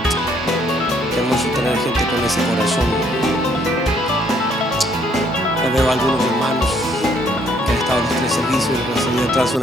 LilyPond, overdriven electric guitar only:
\new Staff \with { instrumentName = "Overdriven electric guitar" } { \time 9/8 \key a \major \tempo 4. = 94 <e b d' gis'>1~ <e b d' gis'>8 | <f a c' f'>1~ <f a c' f'>8 | <a, e a cis' e'>1~ <a, e a cis' e'>8 | <a, e a cis' e'>1~ <a, e a cis' e'>8 |
<e b d' gis'>1~ <e b d' gis'>8 | }